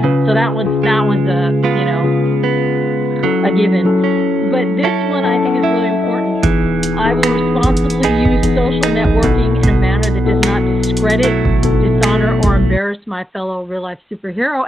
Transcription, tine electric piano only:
0, 0, Header, 1, 2, 480
1, 0, Start_track
1, 0, Key_signature, 4, "major"
1, 0, Tempo, 800000
1, 21, Time_signature, 4, 2, 24, 8
1, 7667, End_track
2, 0, Start_track
2, 0, Title_t, "Tine electric piano"
2, 0, Program_c, 0, 4
2, 0, Control_c, 0, 64, 127
2, 20, Note_on_c, 0, 49, 78
2, 23, Note_on_c, 0, 61, 73
2, 26, Note_on_c, 0, 65, 68
2, 29, Control_c, 0, 64, 0
2, 29, Note_on_c, 0, 71, 86
2, 138, Control_c, 0, 64, 127
2, 346, Note_off_c, 0, 49, 0
2, 348, Note_off_c, 0, 61, 0
2, 349, Note_off_c, 0, 65, 0
2, 351, Note_off_c, 0, 71, 0
2, 390, Note_on_c, 0, 49, 85
2, 393, Note_on_c, 0, 61, 72
2, 396, Note_on_c, 0, 65, 77
2, 400, Note_on_c, 0, 68, 92
2, 1134, Note_off_c, 0, 49, 0
2, 1135, Note_off_c, 0, 61, 0
2, 1137, Note_off_c, 0, 65, 0
2, 1139, Note_off_c, 0, 68, 0
2, 1216, Note_on_c, 0, 49, 78
2, 1219, Note_on_c, 0, 61, 71
2, 1224, Note_on_c, 0, 65, 71
2, 1226, Note_on_c, 0, 68, 85
2, 1864, Note_off_c, 0, 49, 0
2, 1866, Note_off_c, 0, 61, 0
2, 1868, Note_off_c, 0, 65, 0
2, 1869, Note_off_c, 0, 68, 0
2, 1938, Note_on_c, 0, 54, 74
2, 1941, Note_on_c, 0, 61, 72
2, 1944, Note_on_c, 0, 64, 69
2, 1948, Note_on_c, 0, 69, 83
2, 1949, Control_c, 0, 64, 0
2, 2063, Control_c, 0, 64, 127
2, 2266, Note_off_c, 0, 54, 0
2, 2267, Note_off_c, 0, 61, 0
2, 2269, Note_off_c, 0, 64, 0
2, 2271, Note_off_c, 0, 69, 0
2, 2308, Note_on_c, 0, 54, 81
2, 2311, Note_on_c, 0, 61, 75
2, 2313, Note_on_c, 0, 64, 75
2, 2317, Note_on_c, 0, 69, 89
2, 3053, Note_off_c, 0, 54, 0
2, 3054, Note_off_c, 0, 61, 0
2, 3055, Note_off_c, 0, 64, 0
2, 3057, Note_off_c, 0, 69, 0
2, 3139, Note_on_c, 0, 54, 74
2, 3142, Note_on_c, 0, 61, 67
2, 3144, Note_on_c, 0, 81, 68
2, 3145, Note_on_c, 0, 64, 71
2, 3148, Note_on_c, 0, 69, 83
2, 3263, Note_off_c, 0, 81, 0
2, 3272, Note_on_c, 0, 78, 65
2, 3374, Note_off_c, 0, 78, 0
2, 3384, Note_on_c, 0, 76, 71
2, 3606, Note_off_c, 0, 76, 0
2, 3622, Note_on_c, 0, 75, 63
2, 3786, Note_off_c, 0, 54, 0
2, 3787, Note_off_c, 0, 61, 0
2, 3788, Note_off_c, 0, 64, 0
2, 3790, Note_off_c, 0, 69, 0
2, 3845, Note_off_c, 0, 75, 0
2, 3856, Note_on_c, 0, 52, 77
2, 3858, Note_on_c, 0, 59, 74
2, 3862, Note_on_c, 0, 63, 68
2, 3865, Note_on_c, 0, 68, 85
2, 3868, Control_c, 0, 64, 0
2, 3984, Control_c, 0, 64, 127
2, 4184, Note_off_c, 0, 52, 0
2, 4185, Note_off_c, 0, 59, 0
2, 4187, Note_off_c, 0, 63, 0
2, 4189, Note_off_c, 0, 68, 0
2, 4227, Note_on_c, 0, 52, 86
2, 4229, Note_on_c, 0, 59, 71
2, 4231, Note_on_c, 0, 63, 75
2, 4235, Note_on_c, 0, 68, 94
2, 4972, Note_off_c, 0, 52, 0
2, 4973, Note_off_c, 0, 59, 0
2, 4974, Note_off_c, 0, 63, 0
2, 4976, Note_off_c, 0, 68, 0
2, 5060, Note_on_c, 0, 52, 76
2, 5061, Note_on_c, 0, 59, 74
2, 5064, Note_on_c, 0, 63, 72
2, 5069, Note_on_c, 0, 68, 81
2, 5535, Note_off_c, 0, 59, 0
2, 5537, Note_off_c, 0, 63, 0
2, 5538, Note_on_c, 0, 47, 87
2, 5540, Note_off_c, 0, 52, 0
2, 5542, Note_on_c, 0, 59, 75
2, 5544, Note_on_c, 0, 63, 66
2, 5545, Note_off_c, 0, 68, 0
2, 5548, Note_on_c, 0, 69, 99
2, 5550, Control_c, 0, 64, 0
2, 5584, Note_on_c, 0, 64, 78
2, 5585, Note_off_c, 0, 63, 0
2, 5659, Control_c, 0, 64, 127
2, 6076, Note_off_c, 0, 47, 0
2, 6078, Note_off_c, 0, 59, 0
2, 6081, Note_off_c, 0, 69, 0
2, 6099, Note_off_c, 0, 64, 0
2, 6150, Note_on_c, 0, 47, 88
2, 6155, Note_on_c, 0, 59, 75
2, 6157, Note_on_c, 0, 64, 78
2, 6160, Note_on_c, 0, 69, 93
2, 6894, Note_off_c, 0, 47, 0
2, 6896, Note_off_c, 0, 59, 0
2, 6897, Note_off_c, 0, 64, 0
2, 6899, Note_off_c, 0, 69, 0
2, 6979, Note_on_c, 0, 47, 78
2, 6982, Note_on_c, 0, 59, 70
2, 6985, Note_on_c, 0, 63, 55
2, 6988, Note_on_c, 0, 69, 89
2, 7024, Note_on_c, 0, 64, 72
2, 7025, Note_off_c, 0, 63, 0
2, 7625, Note_off_c, 0, 47, 0
2, 7627, Note_off_c, 0, 59, 0
2, 7630, Note_off_c, 0, 69, 0
2, 7648, Note_off_c, 0, 64, 0
2, 7667, End_track
0, 0, End_of_file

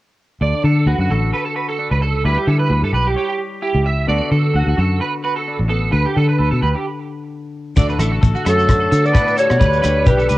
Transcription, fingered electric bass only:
0, 0, Header, 1, 2, 480
1, 0, Start_track
1, 0, Key_signature, 2, "major"
1, 0, Tempo, 459770
1, 429, Time_signature, 4, 2, 24, 8
1, 10836, End_track
2, 0, Start_track
2, 0, Title_t, "Fingered electric bass"
2, 0, Program_c, 0, 33
2, 424, Note_on_c, 0, 38, 66
2, 546, Note_off_c, 0, 38, 0
2, 663, Note_on_c, 0, 50, 74
2, 889, Note_off_c, 0, 50, 0
2, 899, Note_on_c, 0, 38, 78
2, 1021, Note_off_c, 0, 38, 0
2, 1028, Note_on_c, 0, 42, 72
2, 1135, Note_off_c, 0, 42, 0
2, 1149, Note_on_c, 0, 33, 72
2, 1372, Note_off_c, 0, 33, 0
2, 1996, Note_on_c, 0, 37, 67
2, 2323, Note_off_c, 0, 37, 0
2, 2345, Note_on_c, 0, 38, 73
2, 2466, Note_off_c, 0, 38, 0
2, 2581, Note_on_c, 0, 50, 74
2, 2808, Note_off_c, 0, 50, 0
2, 2818, Note_on_c, 0, 38, 80
2, 2943, Note_off_c, 0, 38, 0
2, 2949, Note_on_c, 0, 43, 68
2, 3050, Note_off_c, 0, 43, 0
2, 3056, Note_on_c, 0, 35, 72
2, 3285, Note_off_c, 0, 35, 0
2, 3911, Note_on_c, 0, 37, 75
2, 4240, Note_off_c, 0, 37, 0
2, 4264, Note_on_c, 0, 38, 84
2, 4386, Note_off_c, 0, 38, 0
2, 4505, Note_on_c, 0, 50, 75
2, 4729, Note_off_c, 0, 50, 0
2, 4745, Note_on_c, 0, 38, 77
2, 4866, Note_off_c, 0, 38, 0
2, 4873, Note_on_c, 0, 38, 72
2, 4978, Note_off_c, 0, 38, 0
2, 4991, Note_on_c, 0, 42, 79
2, 5213, Note_off_c, 0, 42, 0
2, 5840, Note_on_c, 0, 33, 66
2, 6165, Note_off_c, 0, 33, 0
2, 6187, Note_on_c, 0, 38, 81
2, 6307, Note_off_c, 0, 38, 0
2, 6436, Note_on_c, 0, 50, 79
2, 6655, Note_off_c, 0, 50, 0
2, 6672, Note_on_c, 0, 38, 72
2, 6790, Note_off_c, 0, 38, 0
2, 6808, Note_on_c, 0, 47, 69
2, 6906, Note_off_c, 0, 47, 0
2, 6916, Note_on_c, 0, 38, 73
2, 7032, Note_off_c, 0, 38, 0
2, 8107, Note_on_c, 0, 38, 81
2, 8331, Note_off_c, 0, 38, 0
2, 8337, Note_on_c, 0, 33, 89
2, 8566, Note_off_c, 0, 33, 0
2, 8590, Note_on_c, 0, 33, 77
2, 8709, Note_off_c, 0, 33, 0
2, 8833, Note_on_c, 0, 42, 77
2, 9278, Note_off_c, 0, 42, 0
2, 9311, Note_on_c, 0, 50, 84
2, 9533, Note_off_c, 0, 50, 0
2, 9925, Note_on_c, 0, 47, 83
2, 10019, Note_off_c, 0, 47, 0
2, 10026, Note_on_c, 0, 38, 80
2, 10250, Note_off_c, 0, 38, 0
2, 10277, Note_on_c, 0, 38, 76
2, 10497, Note_off_c, 0, 38, 0
2, 10510, Note_on_c, 0, 35, 70
2, 10733, Note_off_c, 0, 35, 0
2, 10759, Note_on_c, 0, 37, 77
2, 10836, Note_off_c, 0, 37, 0
2, 10836, End_track
0, 0, End_of_file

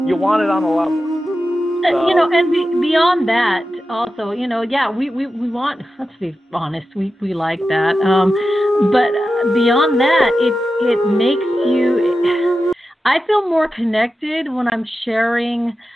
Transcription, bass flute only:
0, 0, Header, 1, 2, 480
1, 0, Start_track
1, 0, Tempo, 500000
1, 12218, End_track
2, 0, Start_track
2, 0, Title_t, "Bass flute"
2, 0, Program_c, 0, 73
2, 0, Note_on_c, 0, 60, 57
2, 121, Note_on_c, 0, 63, 64
2, 135, Note_off_c, 0, 60, 0
2, 200, Note_on_c, 0, 61, 59
2, 214, Note_off_c, 0, 63, 0
2, 271, Note_on_c, 0, 63, 72
2, 286, Note_off_c, 0, 61, 0
2, 1217, Note_on_c, 0, 67, 53
2, 1231, Note_off_c, 0, 63, 0
2, 1287, Note_on_c, 0, 65, 69
2, 1301, Note_off_c, 0, 67, 0
2, 3623, Note_off_c, 0, 65, 0
2, 7281, Note_on_c, 0, 67, 64
2, 8033, Note_on_c, 0, 68, 77
2, 8047, Note_off_c, 0, 67, 0
2, 8906, Note_on_c, 0, 70, 75
2, 8920, Note_off_c, 0, 68, 0
2, 9544, Note_on_c, 0, 72, 81
2, 9559, Note_off_c, 0, 70, 0
2, 9842, Note_on_c, 0, 70, 72
2, 9857, Note_off_c, 0, 72, 0
2, 10468, Note_on_c, 0, 68, 80
2, 10483, Note_off_c, 0, 70, 0
2, 10670, Note_on_c, 0, 67, 78
2, 10684, Note_off_c, 0, 68, 0
2, 10976, Note_on_c, 0, 65, 71
2, 10990, Note_off_c, 0, 67, 0
2, 12218, Note_off_c, 0, 65, 0
2, 12218, End_track
0, 0, End_of_file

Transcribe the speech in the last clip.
You want it on a level. Uh, you know, and be, beyond that, also, you know, yeah, we, we, we want. Let's be honest, we we like that. Um, but uh, beyond that, it it makes you. I feel more connected when I'm sharing